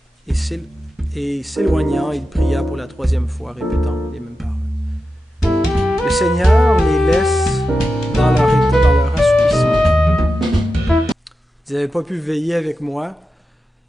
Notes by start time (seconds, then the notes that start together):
0.30 D2
0.99 D2
1.56 G3 C4 D#4 A#4
1.67 D2
1.90 F3 C#4 D#4 F4
2.35 D2 F3 C#4 D#4 B4
3.04 D2
3.60 F3 A#3 D4 A4
3.72 D2
4.40 D2
5.42 G2 G3 B3 E4 A4, kick, ride
5.64 G4, kick, ride
5.75 F#2, hi-hat pedal
5.97 B4, muted upright bass stroke, ride
6.10 E2, kick, ride
6.44 D2 A4, kick, hi-hat pedal, ride
6.78 C#2 G4, kick, ride
7.12 E2, kick, hi-hat pedal, ride
7.46 C2, kick, ride
7.68 E3 C4 D4 A#4
7.80 A1, kick, hi-hat pedal, ride
8.02 ride
8.14 B1 F#3 B3 D4 F#4 A4, kick, ride
8.36 A4, kick, ride
8.48 C2, hi-hat pedal
8.60 snare
8.71 B4, snare
8.83 D2, kick, ride
9.17 A1 D5, kick, hi-hat pedal, ride
9.38 snare, ride
9.51 B1 G3 B3 D#4 A4 D#5, kick, ride
9.62 A1
9.72 G1, snare
9.84 D#2, floor tom, hi-hat pedal
10.07 mid tom
10.18 D2, high tom
10.41 snare
10.52 G2, snare, hi-hat pedal
10.74 kick, crash
10.87 E2 E4, kick
11.09 snare, ride